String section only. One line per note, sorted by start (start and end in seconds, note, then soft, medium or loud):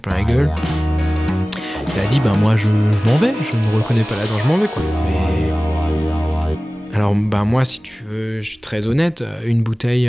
0.11 4.48 C#3 medium
0.11 2.44 F#3 medium
0.11 2.44 A#3 medium
0.11 4.48 D#5 medium
2.46 4.50 E3 medium
2.46 4.50 B3 medium
4.52 7.93 C#3 medium
4.52 7.93 F#3 medium
4.52 7.93 A#3 medium
4.52 7.93 D#4 loud